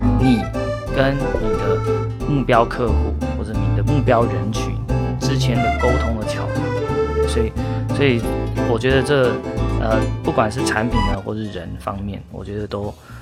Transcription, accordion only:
0, 0, Header, 1, 2, 480
1, 0, Start_track
1, 0, Key_signature, 0, "minor"
1, 0, Tempo, 335008
1, 269, Time_signature, 4, 2, 24, 8
1, 15973, End_track
2, 0, Start_track
2, 0, Title_t, "Accordion"
2, 0, Program_c, 0, 21
2, 302, Note_on_c, 0, 79, 94
2, 580, Note_off_c, 0, 79, 0
2, 591, Note_on_c, 0, 76, 85
2, 670, Note_off_c, 0, 76, 0
2, 782, Note_on_c, 0, 74, 91
2, 1214, Note_off_c, 0, 74, 0
2, 1278, Note_on_c, 0, 72, 77
2, 1548, Note_off_c, 0, 72, 0
2, 1571, Note_on_c, 0, 72, 78
2, 1726, Note_off_c, 0, 72, 0
2, 1756, Note_on_c, 0, 71, 77
2, 2028, Note_off_c, 0, 71, 0
2, 2047, Note_on_c, 0, 69, 76
2, 2925, Note_off_c, 0, 69, 0
2, 7969, Note_on_c, 0, 77, 97
2, 8254, Note_off_c, 0, 77, 0
2, 8275, Note_on_c, 0, 76, 92
2, 8703, Note_off_c, 0, 76, 0
2, 8962, Note_on_c, 0, 74, 85
2, 9137, Note_off_c, 0, 74, 0
2, 9138, Note_on_c, 0, 71, 71
2, 9202, Note_off_c, 0, 71, 0
2, 9258, Note_on_c, 0, 72, 77
2, 9408, Note_off_c, 0, 72, 0
2, 9455, Note_on_c, 0, 71, 78
2, 9715, Note_off_c, 0, 71, 0
2, 9749, Note_on_c, 0, 69, 75
2, 10614, Note_off_c, 0, 69, 0
2, 15673, Note_on_c, 0, 83, 105
2, 15921, Note_off_c, 0, 83, 0
2, 15929, Note_on_c, 0, 79, 82
2, 15973, Note_off_c, 0, 79, 0
2, 15973, End_track
0, 0, End_of_file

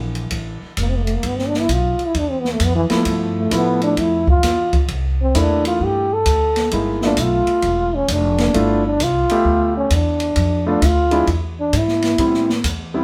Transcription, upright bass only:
0, 0, Header, 1, 3, 480
1, 0, Start_track
1, 0, Tempo, 456621
1, 1293, Time_signature, 4, 2, 24, 8
1, 13698, End_track
2, 0, Start_track
2, 0, Title_t, "Upright bass"
2, 0, Program_c, 0, 32
2, 0, Note_on_c, 0, 34, 75
2, 316, Note_off_c, 0, 34, 0
2, 329, Note_on_c, 0, 33, 69
2, 623, Note_off_c, 0, 33, 0
2, 813, Note_on_c, 0, 29, 75
2, 1279, Note_off_c, 0, 29, 0
2, 1295, Note_on_c, 0, 31, 74
2, 1761, Note_off_c, 0, 31, 0
2, 1771, Note_on_c, 0, 35, 78
2, 2066, Note_off_c, 0, 35, 0
2, 2254, Note_on_c, 0, 40, 72
2, 2721, Note_off_c, 0, 40, 0
2, 2732, Note_on_c, 0, 41, 75
2, 3027, Note_off_c, 0, 41, 0
2, 3211, Note_on_c, 0, 43, 75
2, 3680, Note_off_c, 0, 43, 0
2, 3691, Note_on_c, 0, 45, 78
2, 4160, Note_off_c, 0, 45, 0
2, 4172, Note_on_c, 0, 41, 73
2, 4641, Note_off_c, 0, 41, 0
2, 4656, Note_on_c, 0, 40, 73
2, 5123, Note_off_c, 0, 40, 0
2, 5132, Note_on_c, 0, 36, 70
2, 5601, Note_off_c, 0, 36, 0
2, 5622, Note_on_c, 0, 40, 83
2, 6087, Note_off_c, 0, 40, 0
2, 6100, Note_on_c, 0, 43, 68
2, 6566, Note_off_c, 0, 43, 0
2, 6577, Note_on_c, 0, 38, 81
2, 7044, Note_off_c, 0, 38, 0
2, 7058, Note_on_c, 0, 31, 74
2, 7525, Note_off_c, 0, 31, 0
2, 7537, Note_on_c, 0, 35, 82
2, 7831, Note_off_c, 0, 35, 0
2, 8019, Note_on_c, 0, 28, 73
2, 8485, Note_off_c, 0, 28, 0
2, 8497, Note_on_c, 0, 29, 85
2, 8964, Note_off_c, 0, 29, 0
2, 8975, Note_on_c, 0, 31, 75
2, 9443, Note_off_c, 0, 31, 0
2, 9456, Note_on_c, 0, 36, 82
2, 9750, Note_off_c, 0, 36, 0
2, 9930, Note_on_c, 0, 38, 79
2, 10400, Note_off_c, 0, 38, 0
2, 10413, Note_on_c, 0, 40, 86
2, 10881, Note_off_c, 0, 40, 0
2, 10892, Note_on_c, 0, 41, 78
2, 11360, Note_off_c, 0, 41, 0
2, 11371, Note_on_c, 0, 38, 82
2, 11839, Note_off_c, 0, 38, 0
2, 11850, Note_on_c, 0, 40, 72
2, 12318, Note_off_c, 0, 40, 0
2, 12329, Note_on_c, 0, 44, 79
2, 12798, Note_off_c, 0, 44, 0
2, 12809, Note_on_c, 0, 45, 70
2, 13277, Note_off_c, 0, 45, 0
2, 13289, Note_on_c, 0, 40, 77
2, 13698, Note_off_c, 0, 40, 0
2, 13698, End_track
3, 0, Start_track
3, 0, Title_t, "Muted upright bass strokes"
3, 650, Note_on_c, 9, 29, 34
3, 756, Note_off_c, 9, 29, 0
3, 2095, Note_on_c, 9, 29, 35
3, 2200, Note_off_c, 9, 29, 0
3, 3053, Note_on_c, 9, 29, 39
3, 3158, Note_off_c, 9, 29, 0
3, 7846, Note_on_c, 9, 29, 34
3, 7951, Note_off_c, 9, 29, 0
3, 9767, Note_on_c, 9, 29, 34
3, 9872, Note_off_c, 9, 29, 0
3, 13698, End_track
0, 0, End_of_file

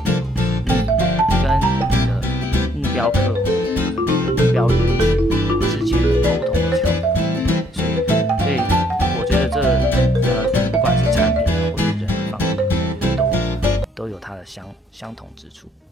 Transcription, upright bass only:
0, 0, Header, 1, 3, 480
1, 0, Start_track
1, 0, Key_signature, 0, "major"
1, 0, Tempo, 308642
1, 1529, Time_signature, 4, 2, 24, 8
1, 21527, End_track
2, 0, Start_track
2, 0, Title_t, "Upright bass"
2, 0, Program_c, 0, 32
2, 77, Note_on_c, 0, 36, 91
2, 544, Note_off_c, 0, 36, 0
2, 553, Note_on_c, 0, 34, 89
2, 1027, Note_off_c, 0, 34, 0
2, 1036, Note_on_c, 0, 33, 102
2, 1508, Note_off_c, 0, 33, 0
2, 1530, Note_on_c, 0, 31, 88
2, 1988, Note_off_c, 0, 31, 0
2, 1997, Note_on_c, 0, 29, 91
2, 2466, Note_off_c, 0, 29, 0
2, 2476, Note_on_c, 0, 36, 82
2, 2941, Note_off_c, 0, 36, 0
2, 2950, Note_on_c, 0, 34, 98
2, 3427, Note_off_c, 0, 34, 0
2, 3443, Note_on_c, 0, 36, 78
2, 3906, Note_off_c, 0, 36, 0
2, 3915, Note_on_c, 0, 38, 86
2, 4382, Note_off_c, 0, 38, 0
2, 4392, Note_on_c, 0, 40, 77
2, 4868, Note_off_c, 0, 40, 0
2, 4884, Note_on_c, 0, 43, 97
2, 5338, Note_off_c, 0, 43, 0
2, 5347, Note_on_c, 0, 41, 77
2, 5630, Note_off_c, 0, 41, 0
2, 5841, Note_on_c, 0, 38, 85
2, 6314, Note_off_c, 0, 38, 0
2, 6324, Note_on_c, 0, 36, 80
2, 6796, Note_off_c, 0, 36, 0
2, 6804, Note_on_c, 0, 35, 101
2, 7275, Note_off_c, 0, 35, 0
2, 7291, Note_on_c, 0, 28, 88
2, 7752, Note_off_c, 0, 28, 0
2, 7761, Note_on_c, 0, 29, 92
2, 8234, Note_off_c, 0, 29, 0
2, 8241, Note_on_c, 0, 31, 85
2, 8708, Note_off_c, 0, 31, 0
2, 8717, Note_on_c, 0, 33, 99
2, 9186, Note_off_c, 0, 33, 0
2, 9195, Note_on_c, 0, 35, 87
2, 9664, Note_off_c, 0, 35, 0
2, 9674, Note_on_c, 0, 38, 87
2, 10145, Note_off_c, 0, 38, 0
2, 10155, Note_on_c, 0, 40, 83
2, 10621, Note_off_c, 0, 40, 0
2, 10630, Note_on_c, 0, 41, 98
2, 11103, Note_off_c, 0, 41, 0
2, 11112, Note_on_c, 0, 45, 84
2, 11580, Note_off_c, 0, 45, 0
2, 11589, Note_on_c, 0, 52, 93
2, 11869, Note_off_c, 0, 52, 0
2, 12069, Note_on_c, 0, 40, 79
2, 12544, Note_off_c, 0, 40, 0
2, 12559, Note_on_c, 0, 45, 93
2, 13018, Note_off_c, 0, 45, 0
2, 13028, Note_on_c, 0, 43, 82
2, 13499, Note_off_c, 0, 43, 0
2, 13508, Note_on_c, 0, 41, 95
2, 13976, Note_off_c, 0, 41, 0
2, 13985, Note_on_c, 0, 40, 87
2, 14265, Note_off_c, 0, 40, 0
2, 14461, Note_on_c, 0, 38, 101
2, 14933, Note_off_c, 0, 38, 0
2, 14943, Note_on_c, 0, 36, 89
2, 15418, Note_off_c, 0, 36, 0
2, 15436, Note_on_c, 0, 35, 98
2, 15894, Note_off_c, 0, 35, 0
2, 15904, Note_on_c, 0, 31, 87
2, 16378, Note_off_c, 0, 31, 0
2, 16384, Note_on_c, 0, 33, 104
2, 16852, Note_off_c, 0, 33, 0
2, 16862, Note_on_c, 0, 35, 84
2, 17336, Note_off_c, 0, 35, 0
2, 17345, Note_on_c, 0, 38, 92
2, 17809, Note_off_c, 0, 38, 0
2, 17818, Note_on_c, 0, 40, 85
2, 18295, Note_off_c, 0, 40, 0
2, 18303, Note_on_c, 0, 44, 100
2, 18778, Note_off_c, 0, 44, 0
2, 18784, Note_on_c, 0, 45, 74
2, 19259, Note_off_c, 0, 45, 0
2, 19274, Note_on_c, 0, 43, 82
2, 19744, Note_off_c, 0, 43, 0
2, 19756, Note_on_c, 0, 40, 77
2, 20226, Note_off_c, 0, 40, 0
2, 20235, Note_on_c, 0, 36, 93
2, 20696, Note_off_c, 0, 36, 0
2, 20705, Note_on_c, 0, 34, 80
2, 21179, Note_off_c, 0, 34, 0
2, 21188, Note_on_c, 0, 31, 87
2, 21527, Note_off_c, 0, 31, 0
2, 21527, End_track
3, 0, Start_track
3, 0, Title_t, "Muted upright bass strokes"
3, 5643, Note_on_c, 9, 29, 41
3, 5799, Note_off_c, 9, 29, 0
3, 11885, Note_on_c, 9, 29, 42
3, 12041, Note_off_c, 9, 29, 0
3, 14277, Note_on_c, 9, 29, 42
3, 14433, Note_off_c, 9, 29, 0
3, 21527, End_track
0, 0, End_of_file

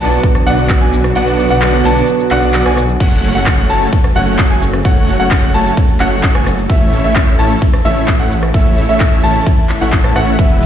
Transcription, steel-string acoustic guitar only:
0, 0, Header, 1, 2, 480
1, 0, Start_track
1, 0, Key_signature, 3, "major"
1, 0, Tempo, 461538
1, 1204, Time_signature, 4, 2, 24, 8
1, 11082, End_track
2, 0, Start_track
2, 0, Title_t, "Steel-string acoustic guitar"
2, 0, Program_c, 0, 25
2, 0, Note_on_c, 0, 47, 100
2, 0, Note_on_c, 0, 54, 91
2, 4, Note_on_c, 0, 59, 88
2, 10, Note_on_c, 0, 62, 90
2, 16, Note_on_c, 0, 66, 109
2, 1169, Note_off_c, 0, 47, 0
2, 1172, Note_off_c, 0, 54, 0
2, 1175, Note_off_c, 0, 59, 0
2, 1178, Note_off_c, 0, 62, 0
2, 1181, Note_off_c, 0, 66, 0
2, 1197, Note_on_c, 0, 47, 93
2, 1204, Note_on_c, 0, 54, 67
2, 1204, Note_on_c, 0, 59, 88
2, 1209, Note_on_c, 0, 62, 77
2, 1210, Note_on_c, 0, 66, 107
2, 1532, Note_off_c, 0, 47, 0
2, 1534, Note_off_c, 0, 54, 0
2, 1535, Note_off_c, 0, 59, 0
2, 1537, Note_off_c, 0, 62, 0
2, 1538, Note_off_c, 0, 66, 0
2, 1556, Note_on_c, 0, 47, 78
2, 1562, Note_on_c, 0, 59, 73
2, 1563, Note_on_c, 0, 54, 66
2, 1570, Note_on_c, 0, 66, 83
2, 1572, Note_on_c, 0, 62, 55
2, 1892, Note_off_c, 0, 47, 0
2, 1894, Note_off_c, 0, 54, 0
2, 1895, Note_off_c, 0, 59, 0
2, 1897, Note_off_c, 0, 62, 0
2, 1898, Note_off_c, 0, 66, 0
2, 1912, Note_on_c, 0, 47, 98
2, 1918, Note_on_c, 0, 54, 90
2, 1924, Note_on_c, 0, 59, 88
2, 1931, Note_on_c, 0, 62, 92
2, 1936, Note_on_c, 0, 66, 107
2, 3089, Note_off_c, 0, 47, 0
2, 3092, Note_off_c, 0, 54, 0
2, 3095, Note_off_c, 0, 59, 0
2, 3098, Note_off_c, 0, 62, 0
2, 3101, Note_off_c, 0, 66, 0
2, 11082, End_track
0, 0, End_of_file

